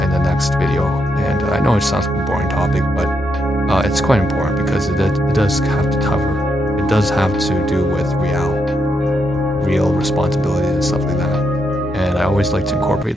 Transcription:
0.00 10.86 C#2 medium
0.00 10.85 C#3 medium
0.00 13.03 C#3 medium
0.00 13.03 D#4 medium
0.00 13.03 G#4 medium
0.00 13.03 C5 medium
10.87 13.03 C#2 medium
10.87 13.03 C#3 medium
10.87 13.03 D#5 medium

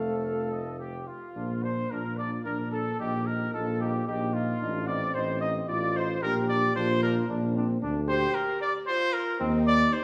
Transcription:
0.00 1.05 F1 medium
0.00 1.05 F3 medium
0.00 1.08 A3 medium
0.00 0.79 A4 medium
0.00 0.16 F5 medium
0.23 0.49 F5 medium
0.51 0.78 D#5 medium
0.79 1.09 G4 medium
0.79 1.06 G4 medium
1.07 1.65 F4 medium
1.07 1.62 F4 medium
1.36 1.85 A#1 medium
1.36 1.49 D4 medium
1.63 1.76 D4 soft
1.63 1.92 C5 medium
1.90 2.39 A#1 medium
1.90 2.03 D4 medium
1.90 2.47 F4 medium
1.90 2.19 A#4 medium
1.90 2.18 A#4 medium
2.17 2.31 D4 medium
2.17 2.43 D5 medium
2.17 2.31 D5 medium
2.44 2.93 A#1 medium
2.44 3.02 D4 medium
2.44 2.58 D4 medium
2.44 2.71 A#4 medium
2.44 2.58 A#4 medium
2.72 2.85 D4 medium
2.72 3.01 A4 medium
2.72 2.99 A4 medium
2.99 3.47 A#1 medium
2.99 3.53 D#4 medium
2.99 3.13 D#4 medium
2.99 3.28 G4 medium
3.26 3.39 D#4 medium
3.26 3.53 A#4 medium
3.53 4.01 A#1 medium
3.53 3.66 D#4 medium
3.53 4.07 F4 medium
3.53 3.83 A4 medium
3.53 3.80 A4 medium
3.80 3.93 D#4 medium
3.80 4.06 G4 medium
3.80 4.07 G4 medium
4.07 4.55 A#1 medium
4.07 4.63 D#4 medium
4.07 4.20 D#4 medium
4.07 4.35 G4 medium
4.07 4.20 G4 medium
4.33 4.46 D#4 medium
4.33 4.87 F4 medium
4.33 4.90 F4 medium
4.61 5.09 A1 medium
4.61 4.89 D4 medium
4.61 4.73 D#4 medium
4.87 5.68 C4 medium
4.87 5.01 D#4 medium
4.87 5.16 D5 loud
4.87 5.16 D5 medium
5.14 5.63 A1 medium
5.14 5.27 D#4 medium
5.14 5.40 C5 medium
5.14 5.42 C5 medium
5.41 5.54 D#4 medium
5.41 5.53 D#5 loud
5.41 5.68 D#5 medium
5.68 6.17 A1 medium
5.68 5.81 D#4 medium
5.68 6.22 F4 medium
5.68 5.98 D5 loud
5.68 5.95 D5 medium
5.96 6.08 D#4 medium
5.96 6.24 C5 loud
5.96 6.22 C5 medium
6.22 6.70 A#1 medium
6.22 6.34 D4 medium
6.22 6.75 G4 loud
6.22 6.48 A#4 medium
6.22 6.35 A#4 loud
6.49 6.61 D4 medium
6.49 6.77 D5 medium
6.49 6.75 D5 loud
6.76 7.23 A#1 medium
6.76 6.88 D4 medium
6.76 7.28 F4 medium
6.76 7.02 C5 loud
6.76 7.02 C5 medium
7.02 7.15 D4 medium
7.02 7.28 A#4 medium
7.02 7.15 A#4 loud
7.28 7.76 A#1 medium
7.28 7.57 D4 medium
7.28 7.41 D4 medium
7.56 7.82 C4 medium
7.56 7.68 D4 medium
7.82 8.26 D2 loud
7.82 7.94 D4 medium
7.82 8.01 D4 medium
8.08 8.59 G4 loud
8.08 8.33 C5 medium
8.08 8.36 C5 loud
8.34 8.60 A#4 medium
8.34 8.61 A#4 loud
8.60 8.72 D5 medium
8.60 8.73 D5 loud
8.86 9.37 F4 medium
8.86 9.12 C5 loud
8.86 9.15 C5 loud
9.13 9.39 A#4 medium
9.13 9.40 A#4 loud
9.40 9.84 D#2 loud
9.40 9.58 C4 medium
9.40 9.92 D#4 loud
9.66 9.78 D5 loud
9.66 9.94 D5 loud
9.92 10.04 D#4 loud
9.92 10.04 C5 medium
9.92 10.04 C5 loud

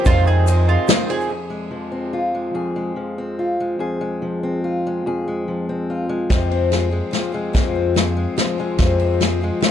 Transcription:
0.05 1.26 F1 medium
0.05 0.47 F2 medium
0.05 0.75 F2 loud
0.05 1.26 F2 medium
0.05 0.48 C3 medium
0.05 0.46 D#3 medium
0.05 0.24 F3 medium
0.05 0.47 G#3 medium
0.05 0.24 C4 medium
0.05 0.48 C4 medium
0.05 0.24 D#4 medium
0.05 0.27 F4 loud
0.05 0.48 F4 medium
0.05 0.24 G#4 medium
0.05 0.25 C5 loud
0.05 kick loud
0.05 ride medium
0.05 shaker medium
0.25 0.46 F3 medium
0.25 0.46 C4 medium
0.25 0.46 D#4 medium
0.25 0.46 G#4 medium
0.25 0.68 G#4 medium
0.25 0.46 C5 medium
0.25 shaker soft
0.47 0.88 D#3 medium
0.47 0.66 F3 medium
0.47 0.89 G#3 medium
0.47 0.66 C4 medium
0.47 0.90 C4 medium
0.47 0.66 D#4 medium
0.47 0.90 F4 medium
0.47 0.67 G#4 medium
0.47 0.66 D#5 medium
0.47 ride medium
0.47 shaker medium
0.68 0.86 F3 medium
0.68 0.86 C4 medium
0.68 0.86 D#4 medium
0.68 1.09 F4 medium
0.68 0.87 G#4 medium
0.68 0.88 D#5 medium
0.88 1.10 D#3 medium
0.88 1.07 F3 medium
0.88 1.10 G#3 medium
0.88 1.07 C4 medium
0.88 1.09 C4 medium
0.88 1.07 D#4 medium
0.88 1.07 G#4 medium
0.88 1.08 C5 loud
0.88 snare medium
0.88 ride medium
0.88 shaker medium
0.92 1.07 F4 medium
1.08 1.32 D#3 soft
1.08 1.29 F3 medium
1.08 1.31 G#3 soft
1.08 1.29 C4 medium
1.08 1.31 C4 medium
1.08 1.29 D#4 medium
1.08 1.30 F4 soft
1.08 1.29 G#4 medium
1.08 1.30 G#4 medium
1.08 1.29 C5 medium
1.08 ride medium
1.08 shaker soft
1.21 shaker soft
1.29 2.54 F2 soft
1.29 2.13 G#4 soft
1.50 2.34 G#3 soft
1.71 2.96 F3 soft
1.92 3.18 C4 soft
2.13 2.54 F4 soft
2.35 2.76 G#3 soft
2.54 3.79 F2 soft
2.54 3.39 G#4 soft
2.76 3.60 G#3 soft
2.96 4.22 F3 soft
3.18 4.43 C4 soft
3.39 3.80 F4 soft
3.60 4.01 G#3 soft
3.79 5.06 F2 medium
3.79 4.64 G#4 medium
4.01 4.86 G#3 soft
4.22 5.48 F3 soft
4.43 5.68 C4 soft
4.64 5.07 F4 soft
4.87 5.27 G#3 soft
5.06 6.29 F2 medium
5.06 5.89 G#4 medium
5.28 6.08 G#3 soft
5.48 6.28 F3 soft
5.69 6.50 C4 soft
5.90 6.71 F4 soft
6.09 6.91 G#3 soft
6.30 6.72 F2 medium
6.30 7.00 F2 medium
6.30 7.53 F2 medium
6.30 6.72 C3 medium
6.30 6.70 F3 medium
6.30 6.71 G#3 medium
6.30 6.71 C4 medium
6.30 6.72 F4 medium
6.30 kick medium
6.30 snare soft
6.30 ride soft
6.51 7.75 C4 soft
6.51 ride soft
6.70 6.92 F3 soft
6.70 6.91 G#3 soft
6.70 6.90 C4 medium
6.70 6.89 F4 medium
6.70 7.96 G#4 soft
6.70 snare soft
6.70 ride soft
6.90 7.10 F3 soft
6.90 7.11 G#3 soft
6.90 7.34 G#3 soft
6.90 7.12 C4 soft
6.90 7.12 F4 soft
7.11 7.33 F3 medium
7.11 8.37 F3 soft
7.11 7.33 G#3 medium
7.11 7.32 C4 medium
7.11 7.31 F4 medium
7.11 snare soft
7.11 ride soft
7.32 7.53 F3 soft
7.32 8.16 G#3 soft
7.32 7.53 G#3 soft
7.32 7.54 C4 soft
7.32 7.54 F4 soft
7.53 7.96 F2 medium
7.53 8.80 F2 medium
7.53 8.24 F2 medium
7.53 7.96 C3 medium
7.53 7.94 F3 medium
7.53 7.95 G#3 medium
7.53 7.96 C4 medium
7.53 7.97 F4 medium
7.53 kick medium
7.53 snare medium
7.53 ride medium
7.75 9.01 C4 soft
7.94 8.36 F3 medium
7.94 8.37 G#3 medium
7.94 8.37 C4 medium
7.94 8.39 F4 medium
7.94 9.22 G#4 soft
7.94 snare medium
7.94 ride medium
8.17 8.59 G#3 medium
8.36 8.58 F3 medium
8.36 9.63 F3 medium
8.36 8.59 G#3 medium
8.36 8.58 C4 medium
8.36 8.57 F4 medium
8.36 snare medium
8.36 ride medium
8.58 8.78 F3 soft
8.58 9.43 G#3 soft
8.58 8.78 G#3 soft
8.58 8.78 C4 soft
8.58 8.79 F4 soft
8.78 9.21 F2 medium
8.78 9.49 F2 medium
8.78 9.71 F2 medium
8.78 9.21 C3 medium
8.78 9.20 F3 medium
8.78 9.21 G#3 medium
8.78 9.21 C4 medium
8.78 9.23 F4 medium
8.78 kick medium
8.78 snare medium
8.78 ride medium
9.00 9.71 C4 medium
9.00 ride medium
9.20 9.42 F3 medium
9.20 9.42 G#3 medium
9.20 9.41 C4 medium
9.20 9.40 F4 medium
9.20 9.71 G#4 soft
9.20 snare medium
9.20 ride medium
9.41 9.59 F3 soft
9.41 9.61 G#3 soft
9.41 9.71 G#3 medium
9.41 9.62 C4 soft
9.41 9.62 F4 soft
9.61 9.71 F3 medium
9.61 9.71 G#3 medium
9.61 9.71 C4 medium
9.61 9.71 F4 medium
9.61 snare medium
9.61 ride medium

